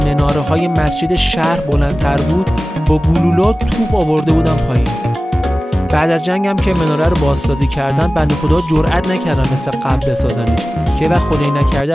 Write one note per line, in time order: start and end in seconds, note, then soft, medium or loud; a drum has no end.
0.00 1.97 A#3 medium
0.00 1.97 C#4 medium
0.00 1.98 F#4 medium
0.00 1.98 C#5 medium
0.00 1.46 F#5 loud
0.00 muted clean electric guitar stroke soft
0.00 closed hi-hat medium
0.18 0.27 F#1 medium
0.18 0.28 A#3 medium
0.18 kick loud
0.18 closed hi-hat soft
0.29 0.37 F#2 medium
0.29 muted clean electric guitar stroke soft
0.29 snare loud
0.29 closed hi-hat medium
0.47 0.56 F#2 medium
0.47 0.56 C#4 medium
0.58 0.72 D#4 medium
0.58 closed hi-hat medium
0.75 0.84 C#2 medium
0.75 kick medium
0.75 closed hi-hat medium
0.87 1.01 C#4 medium
0.87 closed hi-hat medium
1.05 1.09 F#1 medium
1.05 muted clean electric guitar stroke soft
1.15 1.30 F#1 medium
1.15 closed hi-hat medium
1.32 1.42 A#3 medium
1.32 closed hi-hat medium
1.43 1.58 A#3 medium
1.43 1.69 C#5 medium
1.43 snare loud
1.43 closed hi-hat medium
1.67 1.75 D5 medium
1.72 1.86 A#1 medium
1.72 2.30 D#5 loud
1.72 muted clean electric guitar stroke soft
1.72 kick medium
1.72 closed hi-hat medium
1.89 1.99 A#1 medium
1.89 1.99 F#3 medium
1.89 closed hi-hat soft
2.00 2.37 D#2 loud
2.00 4.25 A#3 medium
2.00 4.26 D#4 medium
2.00 2.15 D#4 medium
2.00 4.26 F#4 medium
2.00 4.27 C#5 medium
2.00 kick loud
2.00 closed hi-hat medium
2.18 snare medium
2.29 3.12 A#5 loud
2.29 muted clean electric guitar stroke soft
2.29 closed hi-hat medium
2.47 2.56 A#2 medium
2.47 2.56 A#3 medium
2.47 kick loud
2.47 closed hi-hat medium
2.58 2.65 D#3 soft
2.58 muted clean electric guitar stroke soft
2.58 snare loud
2.58 closed hi-hat medium
2.76 2.85 D#3 medium
2.76 2.85 C#4 medium
2.86 3.01 D#4 medium
2.86 kick loud
2.86 closed hi-hat medium
3.04 3.13 D#2 medium
3.04 kick medium
3.04 closed hi-hat medium
3.15 3.38 F#2 loud
3.15 3.29 C#4 medium
3.15 3.69 F#5 loud
3.15 closed hi-hat medium
3.33 muted clean electric guitar stroke soft
3.43 kick medium
3.43 closed hi-hat medium
3.61 3.70 C#2 medium
3.61 3.70 A#3 medium
3.61 closed hi-hat medium
3.72 3.86 A#3 medium
3.72 4.31 F#5 medium
3.72 snare loud
3.72 closed hi-hat medium
3.90 kick medium
4.01 muted clean electric guitar stroke soft
4.01 closed hi-hat medium
4.18 4.28 F#3 medium
4.18 closed hi-hat soft
4.29 4.66 A#1 loud
4.29 5.41 A#3 medium
4.29 4.43 A#3 medium
4.29 5.42 F4 medium
4.29 5.42 G#4 medium
4.29 5.42 D5 medium
4.29 4.86 F5 loud
4.29 kick loud
4.29 closed hi-hat medium
4.47 snare medium
4.58 muted clean electric guitar stroke soft
4.58 closed hi-hat medium
4.75 4.84 A#1 medium
4.75 4.85 C#4 medium
4.75 kick loud
4.75 closed hi-hat medium
4.86 4.94 A#2 soft
4.86 5.13 G#5 loud
4.86 muted clean electric guitar stroke soft
4.86 snare loud
4.86 closed hi-hat medium
5.04 5.13 A#2 medium
5.04 5.13 D4 medium
5.15 5.29 F4 medium
5.15 5.69 F#5 medium
5.15 closed hi-hat medium
5.32 5.42 F2 medium
5.32 kick medium
5.32 closed hi-hat medium
5.43 5.58 C#2 loud
5.43 6.55 B3 medium
5.43 5.58 C#4 medium
5.43 6.56 F#4 medium
5.43 6.56 G#4 medium
5.43 6.57 C#5 medium
5.43 closed hi-hat medium
5.62 muted clean electric guitar stroke soft
5.72 5.86 F#2 loud
5.72 6.33 F#5 loud
5.72 kick medium
5.72 closed hi-hat medium
5.90 5.99 D#2 medium
5.90 5.99 B3 medium
5.90 closed hi-hat medium
6.32 6.59 G#5 medium
6.58 6.81 C#2 loud
6.58 8.83 B3 medium
6.58 6.72 C#4 medium
6.58 8.83 F4 medium
6.58 8.83 G#4 medium
6.58 8.84 C#5 medium
6.58 7.19 B5 loud
6.58 kick loud
6.58 closed hi-hat medium
6.58 crash medium
6.76 snare medium
6.87 7.01 B3 medium
6.87 closed hi-hat medium
7.04 7.13 D#2 medium
7.04 muted clean electric guitar stroke soft
7.04 kick loud
7.04 closed hi-hat soft
7.15 7.38 C#2 loud
7.15 7.76 A#5 loud
7.15 snare loud
7.15 closed hi-hat medium
7.44 7.58 A#3 medium
7.44 kick medium
7.44 closed hi-hat medium
7.61 kick loud
7.61 closed hi-hat medium
7.73 7.80 C#3 soft
7.73 8.31 G#5 loud
7.73 muted clean electric guitar stroke soft
7.73 closed hi-hat medium
7.90 7.99 C#3 loud
8.01 8.15 G#3 medium
8.01 kick medium
8.01 closed hi-hat medium
8.19 8.27 C#2 medium
8.19 8.28 A#3 medium
8.19 closed hi-hat medium
8.30 8.37 D#2 soft
8.30 8.44 B3 medium
8.30 8.90 B5 loud
8.30 snare loud
8.30 closed hi-hat medium
8.47 8.56 D#2 loud
8.47 kick medium
8.58 muted clean electric guitar stroke soft
8.58 open hi-hat medium
8.75 8.84 G#1 medium
8.75 8.85 G#3 medium
8.75 closed hi-hat soft
8.86 9.01 C#2 loud
8.86 10.26 B3 medium
8.86 9.01 C#4 medium
8.86 10.27 F4 medium
8.86 10.27 G#4 medium
8.86 10.27 C#5 medium
8.86 9.47 A#5 loud
8.86 kick loud
8.86 closed hi-hat medium
9.04 snare medium
9.15 9.30 B3 medium
9.15 closed hi-hat medium
9.33 9.42 C#2 medium
9.33 muted clean electric guitar stroke soft
9.33 kick loud
9.33 closed hi-hat medium
9.44 9.58 C#3 loud
9.44 10.02 G#5 loud
9.44 snare loud
9.44 closed hi-hat medium
9.73 9.80 C#3 soft
9.73 9.87 A#3 medium
9.73 closed hi-hat medium
9.90 9.99 C#3 loud
9.90 kick medium
9.90 closed hi-hat medium
10.01 10.09 C#2 soft
10.01 10.33 C#5 medium
10.01 muted clean electric guitar stroke soft
10.01 closed hi-hat medium
10.19 10.28 C#2 medium
10.29 10.44 G#3 medium
10.29 11.15 B3 medium
10.29 10.38 E4 soft
10.29 11.14 G#4 soft
10.29 11.16 C#5 medium
10.29 10.90 F5 loud
10.29 closed hi-hat medium
10.36 11.19 F4 soft
10.47 10.56 D#2 loud
10.47 10.56 A#3 medium
10.47 closed hi-hat medium
10.57 10.72 B3 medium
10.57 snare loud
10.57 closed hi-hat medium
10.76 10.85 D#2 loud
10.86 11.00 C#2 medium
10.86 11.18 G#5 loud
10.86 muted clean electric guitar stroke soft
10.86 kick loud
10.86 open hi-hat medium
11.04 11.13 D#2 medium
11.04 11.13 G#3 medium
11.04 closed hi-hat soft
11.14 11.38 G#1 loud
11.14 11.81 C4 medium
11.14 11.29 D#4 medium
11.14 11.81 F#4 medium
11.14 11.81 G#4 medium
11.14 11.81 D#5 medium
11.14 11.75 C6 loud
11.14 kick loud
11.14 closed hi-hat medium
11.32 snare medium
11.44 11.58 C4 medium
11.44 closed hi-hat medium
11.61 11.70 A#1 medium
11.61 muted clean electric guitar stroke soft
11.61 kick loud
11.61 closed hi-hat soft
11.72 11.81 G#1 loud
11.72 11.81 A#5 loud
11.72 snare loud
11.72 closed hi-hat medium